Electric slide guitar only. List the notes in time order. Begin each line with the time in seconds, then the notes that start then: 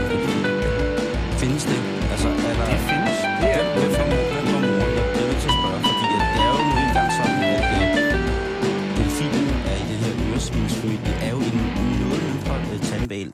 0.10 A#4
0.28 A4
0.44 B4
2.89 G5
3.06 E5
3.24 G5
3.43 E5
3.59 D5
3.76 B4
3.93 D5
4.12 B4
4.31 A4
4.47 A4
4.63 B4
5.49 B5
5.84 B5
6.04 A#5
6.20 A5
6.39 B5
6.60 A#5
6.76 A5
6.96 G5
7.09 A5
7.26 G5
7.42 E5
7.63 G5
7.80 E5
7.97 D5
8.14 G4